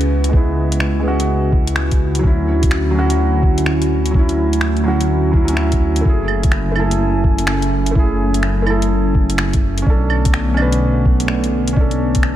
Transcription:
Already playing: detuned saw bass C#2, ambient pad C#3 C#4 E4 G#4 B4, felt piano G#3 B3 E4 F#4
0.01 closed hi-hat
0.24 closed hi-hat
0.29 felt piano G#3
0.33 felt piano B3 E4, ambient pad F#4, kick
0.72 closed hi-hat
0.80 finger snap
1.00 felt piano G#3 B3
1.08 felt piano F#4
1.20 closed hi-hat
1.52 kick
1.67 closed hi-hat
1.76 finger snap
1.91 kick, closed hi-hat
2.15 closed hi-hat
2.19 felt piano F#3
2.23 detuned saw bass D2, ambient pad D3 A3, felt piano C#4 E4, kick
2.63 kick, closed hi-hat
2.71 finger snap
2.91 felt piano F#3
2.95 felt piano C#4 F#4
3.10 closed hi-hat
3.43 kick
3.58 closed hi-hat
3.66 finger snap
3.82 closed hi-hat
4.06 closed hi-hat
4.11 felt piano F#3, kick
4.15 felt piano C#4 E4
4.29 closed hi-hat
4.53 closed hi-hat
4.61 finger snap
4.77 closed hi-hat
4.84 felt piano F#3 C#4
4.88 felt piano F#4
5.01 closed hi-hat
5.31 felt piano F#3 C#4, kick
5.36 felt piano E4
5.45 felt piano F#3, closed hi-hat
5.49 felt piano C#4
5.53 felt piano E4, finger snap
5.72 kick, closed hi-hat
5.96 closed hi-hat
6.01 detuned saw bass F#1, ambient pad F#3 A3 G#5, felt piano A3
6.05 ambient pad C#4, felt piano E4, kick
6.09 felt piano G#4
6.28 claves
6.43 kick, closed hi-hat
6.52 finger snap
6.71 felt piano A3
6.75 felt piano E4, claves
6.80 felt piano A4
6.91 closed hi-hat
7.24 kick
7.38 closed hi-hat
7.47 finger snap
7.62 closed hi-hat
7.86 closed hi-hat
7.91 felt piano A3 E4
7.95 felt piano G#4, kick
8.34 closed hi-hat
8.43 finger snap
8.62 felt piano A3 E4
8.67 felt piano A4, claves
8.82 closed hi-hat
9.15 kick
9.30 closed hi-hat
9.38 finger snap
9.53 kick, closed hi-hat
9.78 closed hi-hat
9.82 ambient pad D3 A3 B3, felt piano C#4
9.86 detuned saw bass B1, felt piano D4 A4, kick
10.10 claves
10.25 kick, closed hi-hat
10.34 finger snap
10.54 felt piano C#4 D4, claves
10.62 felt piano B4
10.72 closed hi-hat
11.05 kick
11.20 closed hi-hat
11.28 finger snap
11.44 closed hi-hat
11.68 closed hi-hat
11.73 felt piano C#4 D4, kick
11.81 felt piano A4
11.91 closed hi-hat
12.15 kick, closed hi-hat
12.23 finger snap

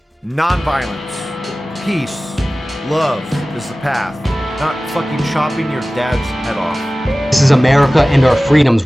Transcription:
0.50 overdriven electric guitar E3 G3 B3 E4 B4, kick, closed hi-hat
0.81 closed hi-hat
1.13 closed hi-hat
1.44 closed hi-hat
1.75 closed hi-hat
2.07 closed hi-hat
2.38 overdriven electric guitar E3 G3 B3 E4, kick, closed hi-hat
2.42 overdriven electric guitar B4
2.69 closed hi-hat
3.01 closed hi-hat
3.31 snare, closed hi-hat
3.63 closed hi-hat
3.94 closed hi-hat
4.25 overdriven electric guitar A2 E3 A3 B3 E4, kick, closed hi-hat
4.29 overdriven electric guitar A4
4.58 closed hi-hat
4.88 closed hi-hat
5.18 overdriven electric guitar A2 E3 A3 B3 E4, snare, closed hi-hat
5.50 closed hi-hat
5.82 closed hi-hat
6.11 overdriven electric guitar G3 A3 D4 G4, kick, closed hi-hat
6.15 overdriven electric guitar G4
6.44 closed hi-hat
6.74 closed hi-hat
7.05 overdriven electric guitar G3 A3 D4 G4, clean electric guitar D5, kick
7.37 mid tom
7.52 snare
7.68 floor tom
7.84 snare
7.98 picked electric bass E2, overdriven electric guitar E2 E3 G3 B3 E4 B4, clean electric guitar B4, kick, crash
8.29 overdriven electric guitar G3 B3 E4 B4, clean electric guitar C#5, closed hi-hat
8.45 picked electric bass D2

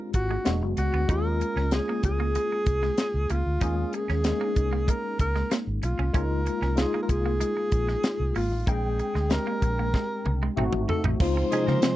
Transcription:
Already playing: tine electric piano G#3 C4 D4 F4 G4
0.13 fingered electric bass G#1, alto saxophone F#4, muted clean electric guitar stroke, kick, closed hi-hat
0.31 clean electric guitar G#3
0.45 fingered electric bass E1, tine electric piano G#3 B3 D4 F#4, clean electric guitar A#3, snare, closed hi-hat
0.62 fingered electric bass F#1
0.77 fingered electric bass C#2, alto saxophone F#4, muted clean electric guitar stroke, closed hi-hat
0.93 fingered electric bass D2, clean electric guitar B3
1.08 fingered electric bass D#2, tine electric piano G#3 A#3 C#4 F4, clean electric guitar D#4, alto saxophone A#4, kick, closed hi-hat
1.41 muted clean electric guitar stroke, closed hi-hat
1.56 fingered electric bass C#2, clean electric guitar C#4, snare
1.71 tine electric piano G#3 A#3 C#4 G#4, alto saxophone G#4, snare, closed hi-hat
1.89 clean electric guitar A#3
2.03 fingered electric bass C#2, alto saxophone G#4, muted clean electric guitar stroke, kick, closed hi-hat
2.20 clean electric guitar A#3
2.35 clean electric guitar G#3, closed hi-hat
2.52 muted clean electric guitar stroke
2.66 fingered electric bass C2, kick, closed hi-hat
2.83 clean electric guitar G#3, snare
2.98 snare, closed hi-hat
3.14 fingered electric bass C#2
3.30 fingered electric bass C#2, clean electric guitar A#3, alto saxophone F4, closed hi-hat
3.46 fingered electric bass D2
3.61 fingered electric bass D#2, tine electric piano G#3 A#3 C#4 G#4, clean electric guitar D#4, kick, closed hi-hat
3.93 alto saxophone G#4, muted clean electric guitar stroke, closed hi-hat
4.09 fingered electric bass D#2, clean electric guitar C#4, snare
4.24 tine electric piano G#3 A#3 C#4 D#4, snare, closed hi-hat
4.41 clean electric guitar A#3
4.56 fingered electric bass C2, muted clean electric guitar stroke, kick, closed hi-hat
4.73 clean electric guitar A#3
4.88 clean electric guitar G#3, alto saxophone A#4, kick, closed hi-hat
5.19 fingered electric bass C#2, alto saxophone A#4, muted clean electric guitar stroke, kick, closed hi-hat
5.36 clean electric guitar G#3, snare
5.51 clean electric guitar A#3, snare, closed hi-hat
5.67 fingered electric bass G#1
5.83 fingered electric bass B1, alto saxophone F4, muted clean electric guitar stroke, closed hi-hat
5.99 fingered electric bass C2, clean electric guitar C#4
6.13 fingered electric bass C#2, tine electric piano G#3 A#3 D#4 F4, clean electric guitar C#4, alto saxophone A#4, kick, closed hi-hat
6.46 muted clean electric guitar stroke, closed hi-hat
6.62 fingered electric bass C2, clean electric guitar C#4, snare
6.76 tine electric piano G#3 A#3 D#4 F4, alto saxophone G#4, snare, closed hi-hat
6.94 clean electric guitar A#3
7.02 alto saxophone A#4
7.09 fingered electric bass C2, alto saxophone G#4, muted clean electric guitar stroke, kick, closed hi-hat
7.26 clean electric guitar A#3
7.40 clean electric guitar G#3, closed hi-hat
7.57 muted clean electric guitar stroke
7.72 fingered electric bass A#1, kick, closed hi-hat
7.88 clean electric guitar G#3, snare
8.04 snare, closed hi-hat
8.20 fingered electric bass C2
8.35 fingered electric bass G#1, clean electric guitar A#3, alto saxophone F4, open hi-hat
8.51 fingered electric bass A1
8.67 fingered electric bass A#1, tine electric piano G#3 C4 D4 G5, clean electric guitar A#3, alto saxophone G#4, kick, closed hi-hat
8.99 muted clean electric guitar stroke, closed hi-hat
9.15 fingered electric bass D2, clean electric guitar G#3, snare
9.29 tine electric piano G#3 C4 D4 G4, alto saxophone A#4, snare, closed hi-hat
9.47 clean electric guitar A#3
9.62 fingered electric bass A#1, muted clean electric guitar stroke, kick, closed hi-hat
9.79 clean electric guitar A#3
9.94 clean electric guitar G#3, kick, snare
10.26 fingered electric bass C2, muted clean electric guitar stroke, high tom
10.43 clean electric guitar G#3
10.56 fingered electric bass G#1, tine electric piano A3 C4 D#4 F#4, clean electric guitar C4, mid tom
10.73 fingered electric bass G#1, mid tom
10.89 alto saxophone A4, muted clean electric guitar stroke, floor tom
11.04 fingered electric bass A1, clean electric guitar D#4, floor tom
11.19 fingered electric bass C#2, analog synth pad C3 F3 G#3 D#4, tine electric piano G#3 C4 D#4 F4, alto saxophone C5, kick, crash, muted conga
11.37 muted clean electric guitar stroke
11.51 tine electric piano C3 G#3 D#4 G#4, horn section G#3 D#4 F4 G#4, clean electric guitar C#4, closed hi-hat, muted conga
11.67 fingered electric bass C#3, horn section A#3 D#4 G4 A#4, clean electric guitar A#3, snare
11.82 clean electric guitar C4, snare, closed hi-hat, high conga

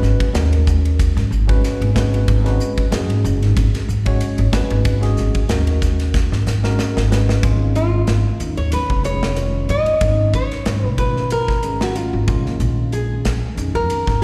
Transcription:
Already playing: tine electric piano G#3 C#4 F#4 B4
0.02 upright bass G#1, snare, hi-hat pedal
0.20 kick, ride
0.33 upright bass D#2, tine electric piano G#3 C#4 F#4 A#4, snare, hi-hat pedal, ride
0.53 ride
0.67 kick, hi-hat pedal
0.85 ride
0.99 kick, hi-hat pedal, ride
1.17 upright bass G#2, snare, ride
1.31 upright bass G#1, hi-hat pedal
1.47 tine electric piano G#3 C#4 F#4 B4, kick, ride
1.64 snare, hi-hat pedal, ride
1.81 upright bass G#1, ride
1.95 tine electric piano G#3 C#4 F#4 B4, kick, snare, hi-hat pedal
2.14 ride
2.28 upright bass G#1, kick, hi-hat pedal, ride
2.45 tine electric piano G#3 C#4 F#4 B4, snare, ride
2.60 hi-hat pedal
2.77 kick, ride
2.91 upright bass F2, tine electric piano G#3 C#4 F#4 G#4, snare, hi-hat pedal, ride
3.10 upright bass G#2, ride
3.24 upright bass F#1, hi-hat pedal
3.42 upright bass G#1, snare, ride
3.57 upright bass G#1, kick, hi-hat pedal, ride
3.74 muted upright bass stroke, snare, ride
3.88 upright bass G#2, hi-hat pedal
4.06 tine electric piano G#3 C#4 F#4 C#5, kick, ride
4.21 hi-hat pedal, ride
4.38 upright bass G#1, ride
4.52 tine electric piano G#3 C#4 F#4 B4, kick, snare, hi-hat pedal
4.70 upright bass G#1, ride
4.85 kick, hi-hat pedal, ride
5.01 tine electric piano G#3 C#4 F#4 G#4, snare, ride
5.17 upright bass G#1, snare, hi-hat pedal
5.35 muted upright bass stroke, kick, ride
5.49 upright bass D#2, tine electric piano G#3 C#4 F#4 A#4, snare, hi-hat pedal, ride
5.67 ride
5.82 kick, snare, hi-hat pedal
6.00 snare, ride
6.14 kick, snare, hi-hat pedal
6.32 upright bass G#2, snare
6.47 upright bass G#1, snare, hi-hat pedal
6.63 tine electric piano G#3 C#4 F#4 A#4, snare
6.78 snare, hi-hat pedal
6.97 upright bass G#1, snare
7.10 tine electric piano G#3 C#4 F#4 B4, snare, hi-hat pedal
7.29 snare
7.42 upright bass G#1, tine electric piano D#3 G#3 C#4 F4, kick, hi-hat pedal, ride
7.75 nylon-string guitar F4, hi-hat pedal, ride
8.07 upright bass G#1, snare, hi-hat pedal, ride
8.39 upright bass D#2, tine electric piano D#3 G#3 C#4 D#4, hi-hat pedal, ride
8.57 upright bass D#2, nylon-string guitar C#5, ride
8.72 nylon-string guitar B4, muted upright bass stroke, hi-hat pedal, ride
8.90 upright bass F1, kick
9.03 tine electric piano D#3 G#3 C#4 G#4, nylon-string guitar C#5, hi-hat pedal, ride
9.23 snare
9.35 tine electric piano D#3 G#3 C#4 F4, hi-hat pedal, ride
9.69 upright bass G#2, nylon-string guitar D#5, hi-hat pedal, ride
9.86 ride
10.01 upright bass G#1, tine electric piano D#3 G#3 C#4 D#4, kick, hi-hat pedal, ride
10.33 nylon-string guitar C#5, kick, hi-hat pedal, ride
10.51 snare, ride
10.66 upright bass G#2, snare, hi-hat pedal, ride
10.84 upright bass B1, nylon-string guitar B4
10.97 tine electric piano D#3 G#3 C#4 F4, nylon-string guitar B4, kick, hi-hat pedal, ride
11.16 snare
11.30 nylon-string guitar A#4, hi-hat pedal, ride
11.48 kick, snare
11.62 upright bass G#1, tine electric piano D#3 G#3 C#4 G#4, hi-hat pedal, ride
11.81 nylon-string guitar F#4, snare
11.94 tine electric piano D#3 G#3 C#4 F4, nylon-string guitar F4, hi-hat pedal, ride
12.13 upright bass G#1
12.26 upright bass A#1, tine electric piano D#3 G#3 C#4 F4, kick, hi-hat pedal, ride
12.45 upright bass D#2, snare
12.60 upright bass A#1, hi-hat pedal, ride
12.92 nylon-string guitar G#4, hi-hat pedal, ride
13.25 upright bass A#1, snare, hi-hat pedal, ride
13.55 upright bass F2, tine electric piano D#3 G#3 C#4 D#4, hi-hat pedal, ride
13.75 upright bass F2, nylon-string guitar A#4, ride
13.90 muted upright bass stroke, hi-hat pedal, ride
14.07 upright bass G#1, kick, snare
14.20 tine electric piano D#3 G#3

